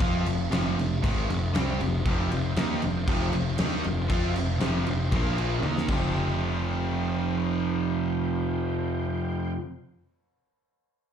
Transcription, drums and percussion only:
0.00 kick, crash
0.26 crash
0.52 snare, crash
0.79 crash
1.04 kick, crash
1.30 crash
1.55 snare, crash
1.81 crash
2.06 kick, crash
2.32 crash
2.56 snare, crash
2.82 crash
3.08 kick, crash
3.33 crash
3.58 snare, crash
3.84 crash
4.10 kick, crash
4.36 crash
4.60 snare, crash
4.87 crash
5.12 kick, crash
5.38 crash
5.63 high tom
5.78 snare
5.88 kick, crash

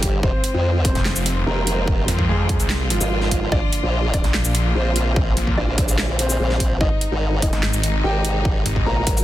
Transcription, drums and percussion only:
0.03 kick, closed hi-hat
0.23 kick
0.44 closed hi-hat
0.85 kick, closed hi-hat
0.95 snare, closed hi-hat
1.05 snare, clap
1.16 shaker
1.26 closed hi-hat
1.67 closed hi-hat
1.88 kick
2.08 closed hi-hat
2.19 kick
2.49 kick, closed hi-hat
2.60 closed hi-hat, shaker
2.70 snare, clap
2.90 closed hi-hat
3.01 shaker
3.21 snare
3.31 kick, closed hi-hat
3.52 kick
3.73 closed hi-hat
4.14 kick, closed hi-hat
4.24 snare, closed hi-hat
4.34 snare, clap
4.45 shaker
4.55 closed hi-hat
4.96 closed hi-hat
5.16 kick
5.37 closed hi-hat
5.47 kick
5.78 kick, closed hi-hat
5.88 closed hi-hat, shaker
5.98 snare, clap
6.19 closed hi-hat
6.29 shaker
6.50 snare
6.60 kick, closed hi-hat
6.81 kick
7.01 closed hi-hat
7.42 kick, closed hi-hat
7.53 snare, closed hi-hat
7.63 snare, clap
7.73 shaker
7.83 closed hi-hat
8.25 closed hi-hat
8.45 kick
8.66 closed hi-hat
8.76 kick
9.07 kick, closed hi-hat
9.17 closed hi-hat, shaker

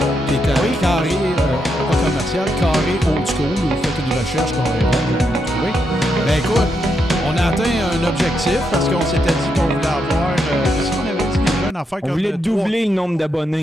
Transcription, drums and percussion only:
0.01 closed hi-hat
0.29 closed hi-hat
0.44 kick
0.56 snare, closed hi-hat, tambourine
0.83 kick, closed hi-hat
1.10 closed hi-hat
1.38 kick, closed hi-hat
1.65 snare, closed hi-hat, tambourine
1.92 kick, open hi-hat
2.20 closed hi-hat
2.47 closed hi-hat
2.62 kick
2.74 snare, closed hi-hat, tambourine
3.02 kick, closed hi-hat
3.29 closed hi-hat
3.56 closed hi-hat
3.84 snare, closed hi-hat, tambourine
4.11 open hi-hat
4.38 closed hi-hat
4.53 closed hi-hat
4.66 closed hi-hat
4.81 kick
4.93 snare, closed hi-hat, tambourine
5.20 kick, closed hi-hat
5.35 closed hi-hat
5.47 closed hi-hat
5.75 kick, closed hi-hat
6.02 snare, closed hi-hat, tambourine
6.29 kick, open hi-hat
6.56 kick, closed hi-hat
6.83 closed hi-hat
6.98 kick
7.10 snare, closed hi-hat, tambourine
7.38 kick, closed hi-hat
7.65 closed hi-hat
7.92 closed hi-hat
8.20 snare, closed hi-hat, tambourine
8.47 open hi-hat
8.74 closed hi-hat
9.01 closed hi-hat
9.17 kick
9.29 snare, closed hi-hat, tambourine
9.56 kick, closed hi-hat
9.83 closed hi-hat
10.11 kick, closed hi-hat
10.38 snare, closed hi-hat, tambourine
10.65 kick, open hi-hat
10.92 closed hi-hat
11.20 closed hi-hat
11.35 kick
11.47 snare, closed hi-hat, tambourine

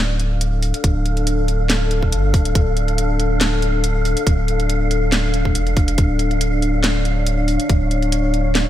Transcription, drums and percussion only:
0.20 closed hi-hat
0.41 closed hi-hat
0.63 open hi-hat
0.74 closed hi-hat
0.84 kick, closed hi-hat
1.06 closed hi-hat
1.17 closed hi-hat
1.27 closed hi-hat
1.48 closed hi-hat
1.70 snare, closed hi-hat
1.91 closed hi-hat
2.03 kick
2.12 closed hi-hat
2.34 kick, open hi-hat
2.45 closed hi-hat
2.55 kick, closed hi-hat
2.77 closed hi-hat
2.88 closed hi-hat
2.98 closed hi-hat
3.20 closed hi-hat
3.41 snare, closed hi-hat
3.62 closed hi-hat
3.84 closed hi-hat
4.05 open hi-hat
4.17 closed hi-hat
4.27 kick, closed hi-hat
4.48 closed hi-hat
4.60 closed hi-hat
4.70 closed hi-hat
4.91 closed hi-hat
5.12 snare, closed hi-hat
5.34 closed hi-hat
5.45 kick
5.55 closed hi-hat
5.67 closed hi-hat
5.77 kick, open hi-hat
5.88 closed hi-hat
5.98 kick, closed hi-hat
6.19 closed hi-hat
6.31 closed hi-hat
6.41 closed hi-hat
6.62 closed hi-hat
6.84 snare, closed hi-hat
7.05 closed hi-hat
7.27 closed hi-hat
7.48 open hi-hat
7.60 closed hi-hat
7.69 kick, closed hi-hat
7.91 closed hi-hat
8.02 closed hi-hat
8.12 closed hi-hat
8.34 closed hi-hat
8.55 snare, closed hi-hat

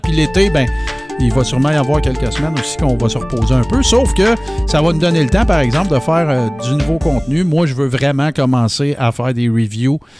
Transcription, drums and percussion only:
0.04 kick, closed hi-hat
0.15 closed hi-hat
0.25 closed hi-hat
0.35 kick, closed hi-hat
0.46 closed hi-hat
0.57 closed hi-hat
0.67 kick, closed hi-hat
0.88 clap, closed hi-hat
0.99 closed hi-hat
1.10 closed hi-hat
1.20 kick, closed hi-hat
1.30 closed hi-hat
1.41 closed hi-hat
1.62 closed hi-hat
1.68 closed hi-hat
1.73 closed hi-hat
1.78 closed hi-hat
1.84 closed hi-hat
1.94 kick, closed hi-hat
2.04 kick, closed hi-hat
2.15 closed hi-hat
2.26 closed hi-hat
2.36 clap, open hi-hat
2.57 clap, closed hi-hat
2.68 closed hi-hat
2.79 kick, closed hi-hat
2.89 closed hi-hat
3.00 closed hi-hat
3.10 closed hi-hat
3.32 closed hi-hat
3.37 closed hi-hat
3.42 kick, closed hi-hat
3.47 closed hi-hat
3.53 closed hi-hat
3.63 closed hi-hat
3.73 kick, closed hi-hat
3.84 closed hi-hat
3.95 closed hi-hat
4.05 kick, closed hi-hat
4.26 clap, closed hi-hat
4.37 closed hi-hat
4.48 closed hi-hat
4.58 kick, closed hi-hat
4.69 closed hi-hat
4.79 closed hi-hat
5.00 closed hi-hat
5.06 closed hi-hat
5.11 closed hi-hat
5.16 closed hi-hat
5.22 closed hi-hat
5.32 kick, closed hi-hat
5.42 kick, closed hi-hat
5.53 closed hi-hat
5.64 closed hi-hat
5.74 clap, closed hi-hat, open hi-hat
5.85 closed hi-hat
6.80 kick, snare
7.01 kick, crash

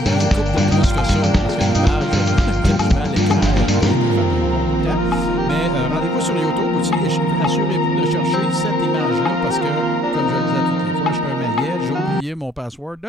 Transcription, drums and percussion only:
0.06 open hi-hat
0.20 closed hi-hat, tambourine, high bongo
0.31 kick, snare, closed hi-hat, tambourine
0.46 closed hi-hat, tambourine
0.57 open hi-hat, high bongo, high conga
0.71 closed hi-hat, tambourine
0.83 kick, closed hi-hat, tambourine
0.97 closed hi-hat, tambourine, high woodblock
1.09 kick, open hi-hat, high bongo
1.23 closed hi-hat, tambourine, low conga
1.34 kick, snare, closed hi-hat, tambourine
1.49 closed hi-hat, tambourine, high bongo
1.61 open hi-hat
1.75 closed hi-hat, tambourine
1.87 kick, closed hi-hat, tambourine
2.01 snare, closed hi-hat, tambourine, high bongo
2.13 open hi-hat
2.26 closed hi-hat, tambourine
2.37 kick, snare, closed hi-hat, tambourine, high bongo, high conga
2.52 closed hi-hat, tambourine
2.64 kick, open hi-hat, high conga
2.79 closed hi-hat, tambourine, high woodblock
2.90 kick, closed hi-hat, tambourine, high bongo
3.04 closed hi-hat, tambourine, high conga
3.16 snare, open hi-hat
3.30 closed hi-hat, tambourine, high bongo, high conga, low conga, high woodblock
3.42 snare, closed hi-hat, tambourine
3.56 snare, closed hi-hat, tambourine
3.68 open hi-hat
3.82 snare, closed hi-hat, tambourine, high bongo
5.12 high woodblock
6.93 high woodblock
7.44 high woodblock
9.26 high woodblock
11.06 high woodblock
11.58 high woodblock

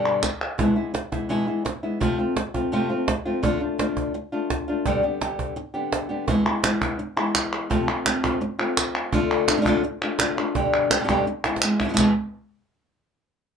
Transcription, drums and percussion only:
0.05 cajon slap
0.23 cajon bass, cajon slap, clap
0.41 clap
0.59 cajon bass
0.95 cajon slap
1.12 cajon bass
1.48 cajon slap
1.66 cajon slap
2.01 cajon bass
2.37 cajon slap
2.54 cajon bass
3.08 cajon bass, cajon slap
3.43 cajon bass
3.61 cajon slap
3.79 cajon slap
3.97 cajon bass
4.15 cajon slap
4.50 cajon bass, cajon slap
4.86 cajon bass
5.04 cajon slap
5.21 cajon slap
5.39 cajon bass
5.57 cajon slap
5.75 cajon slap
5.92 cajon slap
6.28 cajon bass
6.46 cajon slap
6.64 cajon slap, clap
6.81 cajon bass, clap
6.99 cajon slap
7.35 cajon slap, clap
7.71 cajon bass
8.06 cajon slap, clap
8.24 cajon bass, clap
8.77 cajon slap, clap
8.95 clap
9.13 cajon bass
9.48 cajon slap, clap
9.65 cajon bass, clap
10.19 cajon slap, clap
10.38 clap
10.55 cajon bass
10.91 cajon slap, clap
11.09 cajon bass, clap
11.44 cajon slap
11.56 cajon slap
11.62 clap
11.80 cajon bass, clap
11.97 cajon bass, clap

